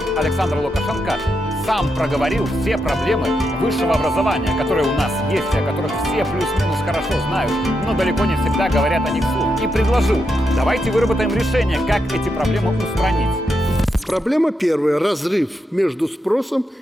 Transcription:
0.00 F4 G4 A4 B4
0.07 B4
0.16 B4
0.21 F2 C3 A4
0.40 F4 G4 A4
0.57 F4 G4 A4
0.73 G2 G3 B4
0.92 E4 G4 B4
1.10 E4 G4 A4 B4
1.26 G2 D3
1.45 E4 G4 B4
1.63 E4 G4 B4
1.78 C2 C3 C5
1.87 C5
1.95 C4 E4 B4 C5
2.03 C5
2.10 C5
2.15 C4 E4 B4 C5
2.24 C5
2.31 C2 G3 C5
2.38 C5
2.51 C4 E4 B4
2.69 C4 E4 B4
2.87 F2 F3 F4 B4
3.07 C4 F4 A4
3.24 C4 F4 A4
3.39 F2 C3 C4 G4
3.60 C4 F4 A4
3.77 A3 C4 F4 A4
3.94 F2 C3 C4 A4
4.13 C4 F4 A4
4.31 B3 C4 F4 G4 A4
4.46 F2 C3 C4 A4
4.66 C4 F4 A4
4.82 C4 E4 F4 A4 C5
4.97 G2 G3 D4 B4
5.19 D4 G4 B4
5.36 C4 D4 G4 A4 B4
5.52 G2 D3 B3 G4
5.73 D4 G4 B4
5.88 A3 D4 F4 G4 B4
6.03 G2 D3 B3 G4
6.25 D4 G4 B4
6.41 C4 D4 G4 A4 B4
6.57 G2 D3 D4 B4
6.78 D4 G4 B4
6.94 B3 D4 G4 B4
7.04 E4 C5
7.09 D2 D3 D4 B4
7.30 C4 D4 F4
7.47 C4 D4 F4 A4
7.63 D2 A3 C4 G4
7.85 C4 D4 F4
8.00 A3 C4 D4 F4
8.17 D2 A3 C4 A4
8.36 C4 D4 F4
8.52 B3 C4 D4 F4 G4
8.70 D2 A3 C4 A4
8.90 C4 D4 F4
9.06 C4 D4 E4 F4 C5
9.21 C2 C3 D4 B4
9.42 C4 D4 E4
9.57 C4 D4 E4 A4
9.75 C2 G3 C4 G4
9.84 B3 G4
9.92 B3 C4 D4 G4
9.96 B3 E4
10.01 G4
10.06 B3 G4
10.11 B3 C4 D4 E4 G4
10.27 C2 G3 E4 C5
10.37 E4 C5
10.46 C4 D4 E4 C5
10.52 E4 C5
10.61 E4 C5
10.65 C4 D4 E4 C5
10.73 E4
10.77 C5
10.82 C2 G3 E4 C5
10.89 E4 C5
11.02 C4 D4 E4
11.19 C4 D4 E4
11.35 C2 C3
11.40 C5
11.57 G3 C4 E4
11.74 G3 C4 E4 B4
11.89 C2 G3 A4
12.10 G3 C4 E4 G4
12.27 G3 C4 E4
12.43 A1 A3 E4
12.62 A4 B4 C5
12.79 G4 A4 B4 C5
12.95 A1 E3 A4
13.14 A4 B4 C5
13.33 A4 B4 C5
13.48 F1 F3 A4
13.68 F4 A4 C5

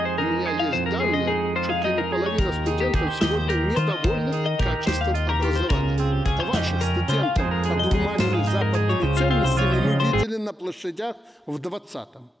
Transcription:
Already playing: F2 G#3 D#4 G#4
0.05 C5
0.18 D#4 A#4
0.46 G#4 C5
0.59 F5
0.73 F2 C5
0.86 A#4
1.00 G#3 G#4
1.13 D#5
1.27 D#4 G#4
1.56 F4 C5
1.69 G#4 F5
1.84 D#4 D#5
1.98 A#4
2.12 G#4
2.26 C#5
2.38 D#2 D#3 A#4, kick, closed hi-hat
2.66 D#4 G#4, closed hi-hat
2.80 G4
2.94 D#2 G4 G#4, kick, closed hi-hat
3.07 C5
3.21 D#2 G4 D#5, snare, closed hi-hat
3.35 C5
3.49 G4 A#4, closed hi-hat
3.76 D#3 F4 C5, closed hi-hat
3.90 D#5
4.04 D#3 C5, kick, closed hi-hat
4.18 A#4
4.32 D#4 G#4, closed hi-hat
4.46 D#5
4.59 A#1 G4 A#4, kick, closed hi-hat
4.86 D#2 G4 C5, snare, closed hi-hat
5.01 F5
5.14 F4 D#5, closed hi-hat
5.29 G4 A#4
5.42 F4 G4, closed hi-hat
5.56 C5
5.69 C#2 C#3 A#4, kick, closed hi-hat
5.98 C4 G#4, closed hi-hat
6.12 G4
6.26 C#2 C#4 G#4, kick, closed hi-hat
6.40 C5
6.53 F2 G4 D#5, snare, closed hi-hat
6.67 C5
6.81 C#4 A#4, closed hi-hat
7.08 C#3 F4 C5, closed hi-hat
7.23 F5
7.36 F2 F3 G#3 D#4 G#4 C5, kick, closed hi-hat
7.51 A#4
7.63 G#3 G#4, closed hi-hat
7.79 D#5
7.91 D#2 D#4 G#4, kick, closed hi-hat
8.18 G#2 F4 C5, snare, closed hi-hat
8.33 G#4 F5
8.46 D#4 D#5, closed hi-hat
8.61 A#4
8.74 G#4, closed hi-hat
8.89 C#5
9.02 C#2 C#3 C5
9.17 F4
9.30 C4 F4
9.43 C2 C5
9.57 F3 F4 C#5
9.72 D#5
9.84 C#3
10.00 C5
10.13 G#1 G#2 C4 G#4

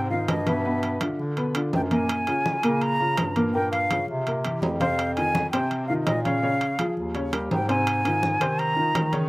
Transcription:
Already playing: G#2
0.10 D#3 D#4 F4 F5, high conga
0.28 G2 D#5, high conga, high timbale, low timbale
0.46 B2 B3 B4 E5, high conga, high timbale
0.65 B2 B3 B4, high conga
0.83 high conga, high timbale
1.01 D3 D4 F4, high conga, high timbale, low timbale
1.19 D3, high conga
1.37 B2 B3 B4, high conga, high timbale
1.55 D3 D4 F4, high conga, high timbale
1.73 F#2 G5, high conga, low timbale
1.91 A#2 A#3 A#4 G#5, high conga, high timbale
2.09 high conga, high timbale
2.27 C#3 C#4 F4, high conga, high timbale
2.46 high conga, low timbale
2.63 A#2 C#3 A#3 A#4, high conga, high timbale
2.81 A#5, high conga, high timbale
3.00 C#3 C#4 F4, high conga
3.17 G2, high conga, high timbale, low timbale
3.36 A#2 A#3 A#4, high conga, high timbale
3.54 A#2 A#3 A#4 G5, high conga
3.72 F5, high conga, high timbale
3.91 C#3 C#4 F4, high conga, high timbale, low timbale
4.08 C3, high conga
4.26 A#2 A#3 A#4, high conga, high timbale
4.45 E3 E4 G4, high conga, high timbale
4.62 F2, high conga, low timbale
4.80 C3 C4 C5 F5, high conga, high timbale
4.98 high conga, high timbale
5.15 D#3 D#4 F4 G#5, high conga, high timbale
5.35 high conga, low timbale
5.51 C3 C4 C5 G5, high conga, high timbale
5.71 high conga, high timbale
5.87 D#3 D#4 F4 F5, high conga
6.05 A#2 D#5, high conga, high timbale, low timbale
6.24 C#3 C#4 C#5 F5, high conga, high timbale
6.43 C#3 C#4 C#5, high conga
6.61 high conga, high timbale
6.79 F3 F4 G#4, high conga, high timbale, low timbale
6.97 D#2, high conga
7.14 C#3 C#4 C#5, high conga, high timbale
7.33 G3 G4 A#4, high conga, high timbale
7.50 G#2 G5, high conga, low timbale
7.68 C3 C4 C5 G#5, high timbale
7.87 high conga, high timbale
8.05 D#3 D#4 F4, high conga, high timbale
8.23 high conga, low timbale
8.40 C3 D#3 C4 C5, high conga, high timbale
8.59 A#5, high conga, high timbale
8.76 D#3 D#4 F4, high conga
8.94 D#3, high conga, high timbale, low timbale
9.12 C#3 C#4 C#5, high conga, high timbale

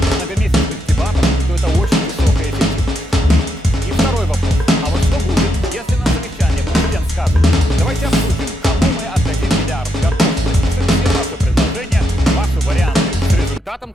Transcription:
Already playing: F1
0.02 kick, snare, closed hi-hat, ride
0.07 snare, ride
0.12 snare, ride
0.20 closed hi-hat, ride
0.37 kick, closed hi-hat, ride
0.46 C2
0.54 snare, closed hi-hat, ride
0.63 ride
0.71 closed hi-hat, ride
0.81 ride
0.89 F1, kick, closed hi-hat, ride
0.98 snare
1.06 closed hi-hat, ride
1.15 C2, snare
1.23 snare, closed hi-hat, ride
1.40 closed hi-hat, ride
1.58 closed hi-hat, ride
1.67 snare
1.75 kick, closed hi-hat, ride
1.84 cross-stick
1.92 snare, closed hi-hat, ride
2.01 snare
2.09 closed hi-hat, open hi-hat
2.19 C2, snare
2.27 G1, kick, closed hi-hat, ride
2.36 snare
2.44 closed hi-hat, ride
2.53 snare
2.61 snare, closed hi-hat, ride
2.78 kick, closed hi-hat, ride
2.88 snare
2.96 closed hi-hat, ride
3.13 kick, snare, closed hi-hat, ride
3.22 D2
3.30 snare, closed hi-hat, ride
3.39 snare
3.47 closed hi-hat, ride
3.65 G1, kick, closed hi-hat, ride
3.74 snare
3.82 closed hi-hat, ride
3.91 F1, snare
3.99 snare, closed hi-hat, ride
4.16 closed hi-hat, ride
4.34 closed hi-hat, ride
4.43 snare
4.51 kick, closed hi-hat, ride
4.60 cross-stick
4.68 snare, closed hi-hat, ride
4.77 snare
4.85 E1, closed hi-hat, open hi-hat
4.95 snare
5.03 E1, kick, closed hi-hat, ride
5.12 snare
5.20 closed hi-hat, ride
5.29 snare
5.37 snare, closed hi-hat, ride
5.54 kick, closed hi-hat, ride
5.63 snare
5.71 closed hi-hat, ride
5.89 kick, closed hi-hat, ride
5.98 B1
6.06 snare, closed hi-hat, ride
6.15 ride
6.23 closed hi-hat, ride
6.32 ride
6.40 E1, kick, closed hi-hat, ride
6.50 snare
6.58 closed hi-hat, ride
6.67 D1, snare
6.75 snare, closed hi-hat, ride
6.84 cross-stick
6.92 kick, closed hi-hat, ride
7.09 closed hi-hat, ride
7.27 E2, kick, closed hi-hat, ride
7.36 cross-stick
7.44 snare, closed hi-hat, ride
7.53 kick, snare, ride
7.61 B1, closed hi-hat, open hi-hat
7.70 snare
7.78 A1, kick, closed hi-hat, ride
7.88 snare
7.96 closed hi-hat, ride
8.05 snare
8.13 snare, closed hi-hat, ride
8.30 kick, closed hi-hat, ride
8.39 snare
8.47 closed hi-hat, ride
8.64 kick, snare, closed hi-hat, ride
8.74 E1
8.82 snare, closed hi-hat, ride
8.91 snare
8.99 closed hi-hat, ride
9.16 A1, kick, closed hi-hat, ride
9.25 snare
9.34 closed hi-hat, ride
9.43 G1, snare
9.51 snare, closed hi-hat, ride
9.68 closed hi-hat, ride
9.85 closed hi-hat, ride
9.94 snare
10.02 kick, closed hi-hat, ride
10.12 cross-stick
10.20 snare, closed hi-hat, ride
10.29 snare
10.37 A1, closed hi-hat, open hi-hat
10.46 snare
10.54 F1, kick, closed hi-hat, ride
10.63 snare
10.71 closed hi-hat, ride
10.81 snare
10.88 snare, closed hi-hat, ride
11.06 kick, snare, closed hi-hat, ride
11.10 snare, ride
11.15 snare, ride
11.23 closed hi-hat, ride
11.40 kick, closed hi-hat, ride
11.50 C2
11.57 snare, closed hi-hat, ride
11.67 ride
11.75 closed hi-hat, ride
11.84 ride
11.92 F1, kick, closed hi-hat, ride
12.01 snare
12.09 closed hi-hat, ride
12.18 C2, snare
12.26 snare, closed hi-hat, ride
12.44 closed hi-hat, ride
12.61 closed hi-hat, ride
12.70 snare
12.78 kick, closed hi-hat, ride
12.88 cross-stick
12.95 snare, closed hi-hat, ride
13.05 snare
13.13 F1, closed hi-hat, open hi-hat
13.22 snare
13.30 G1, kick, closed hi-hat, ride
13.39 snare
13.47 closed hi-hat, ride

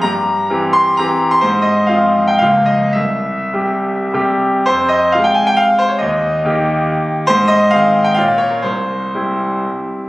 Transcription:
0.01 G2 A#5
0.50 E3 C4 G4
0.73 C6
0.97 E3 C4 G4 A#5
1.31 C6
1.41 G#2 C5
1.62 D#5
1.87 F3 C4 F4 F5
2.27 G5
2.39 C#2 F3 A#3 F4 F5
2.66 D#5
2.93 C2 E5
3.53 C3 G3 G4
4.13 C3 G3 G4
4.66 F2 C5
4.89 D#5
5.12 C3 G#3 F4 F5
5.24 G5
5.34 G#5
5.47 G5
5.57 F5
5.79 C5
5.88 C#5
5.98 D#2 D#5
6.44 D#3 A#3 G4
7.27 G#2 C5
7.48 D#5
7.71 D#3 C4 G#4 F5
8.04 G5
8.15 A#2 A#3 C#4 F4 F5
8.38 C#5
8.50 A#4
8.62 C2 C5
9.15 G3 C4 E4

